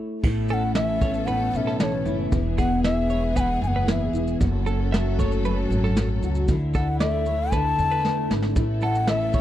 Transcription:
Already playing: A3 E4
0.23 A1 A2 B3 C#4 E4 A4, kick, crash
0.49 C#4 A4 G#5, shaker
0.54 F#5
0.75 E3 E5, snare, shaker
1.01 B3 C#5, kick, shaker
1.14 shaker
1.26 A2 B4 F#5, shaker
1.52 B1 C#4 F#5, shaker
1.56 E5
1.67 A4, snare
1.80 E3 C#5 D5, snare, shaker
2.05 F#1 E4, shaker
2.32 E1 E2 E3 E4 G#4, kick, shaker
2.58 B3 G#4 F#5, kick, shaker
2.83 E3 E5, snare, shaker
3.10 G#3 C#5, shaker
3.36 E2 B4 G#5, kick, shaker
3.40 F#5
3.61 F#1 B3 G#5, shaker
3.68 F#5
3.76 B4
3.87 E3, snare, shaker
3.91 E5
4.13 E1 E4, shaker
4.27 shaker
4.40 F#1 F#2 F#3 C#4 F#4 A4, kick, shaker
4.66 C#4 A4, shaker
4.92 F#3 E5, snare, shaker
5.18 A3 C#5, kick, shaker
5.32 shaker
5.45 F#2 B4, shaker
5.70 G#1 C#4, shaker
5.84 A4, snare
5.97 F#3, snare, shaker
6.22 C#2 F#4, shaker
6.35 shaker
6.48 D2 D3 A3 E4, kick, shaker
6.74 D4 A4 F#5, kick, shaker
7.00 A3 D5 E5, snare, shaker
7.26 A3 C#5, shaker
7.52 D3 B4 A5, kick, shaker
7.79 E2 D4, shaker
7.91 B4, shaker
8.05 A3, snare
8.31 G#1 E4, snare
8.42 snare
8.55 A1 A2 B3 C#4 E4 A4, kick, shaker
8.81 C#4 A4 F#5, shaker
8.95 shaker
9.07 E3 E5, snare, shaker
9.33 B3 C#5, kick, shaker

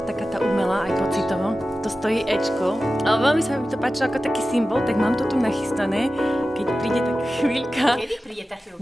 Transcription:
Already playing: E2 B2 B3 E4 G#4 B4 C#5
0.15 B3 E4 G#4 C#5
0.40 B3 E4 G#4 B4
0.63 B3 E4 G#4 C#5
0.88 F#2 C#3 C#4 E4 F#4 A4
1.11 C#4 E4 F#4 A4
1.35 C#4 E4 F#4 A4
1.60 C#4 E4 F#4 A4
1.84 C#4 E4 F#4 A4
2.07 C#4 E4 F#4 A4
2.32 C#4 E4 F#4 B4
2.56 C#4 E4 F#4 A4
2.80 D2 A2 D4 E4 F#4 A4
3.05 D4 E4 F#4 A4
3.30 D4 E4 F#4 A4
3.54 D4 E4 F#4 A4
3.78 D4 E4 F#4 A4
4.03 D4 E4 F#4 G#4
4.26 D4 E4 F#4 A4
4.50 D4 E4 F#4 A4
4.74 B1 F#2 C#4 D#4 F#4 B4
4.98 C#4 D#4 F#4 B4
5.23 C#4 D#4 F#4 G#4
5.46 C#4 D#4 F#4 B4
5.70 C#4 D#4 F#4 B4
5.95 C#4 D#4 F#4 B4
6.18 C#4 D#4 F#4 B4
6.42 C#4 D#4 F#4 B4
6.66 E2 B2 B3 E4 G#4 B4
6.89 B3 E4 G#4 B4
7.14 B3 E4 G#4 B4
7.38 B3 E4 G#4 B4
7.62 B3 E4 G#4 B4
7.86 B3 E4 G#4 B4

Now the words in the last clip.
taká tá umelá aj pocitovo. To stojí Ečko. Ale veľmi sa mi to páčilo ako taký symbol, tak mám to tu nachystané, keď príde taká chvíľka. Kedy príde tá chvíľka?